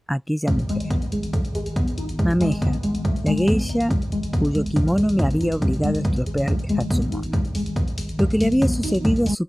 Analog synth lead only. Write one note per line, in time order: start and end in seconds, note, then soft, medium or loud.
0.48 0.54 G#3 medium
0.69 0.76 G#3 loud
0.91 1.00 B3 medium
1.12 1.22 G#3 medium
1.33 1.43 A3 medium
1.55 1.59 G#3 loud
1.76 1.86 B3 medium
1.98 2.04 D#4 medium
2.19 2.26 G#3 medium
2.41 2.47 G#3 loud
2.62 2.72 B3 medium
2.83 2.93 G#3 medium
3.05 3.15 A3 medium
3.26 3.30 G#3 loud
3.48 3.57 B3 medium
3.69 3.76 D#4 medium
3.91 3.97 G#3 medium
4.12 4.19 G#3 loud
4.34 4.43 B3 medium
4.55 4.65 G#3 medium
4.76 4.86 A3 medium
4.98 5.02 G#3 medium
5.19 5.29 B3 medium
5.41 5.47 D#4 medium
5.62 5.68 G#3 medium
5.83 5.90 G#3 loud
6.05 6.15 B3 medium
6.26 6.36 G#3 medium
6.48 6.57 A3 medium
6.69 6.73 G#3 loud
6.91 7.00 B3 medium
7.12 7.19 D#4 medium
7.33 7.40 G#3 medium
7.55 7.61 G#3 loud
7.76 7.86 B3 medium
7.98 8.07 G#3 medium
8.19 8.29 A3 medium
8.41 8.44 G#3 loud
8.62 8.72 B3 medium
8.84 8.90 D#4 medium
9.05 9.11 G#3 medium
9.26 9.33 G#3 loud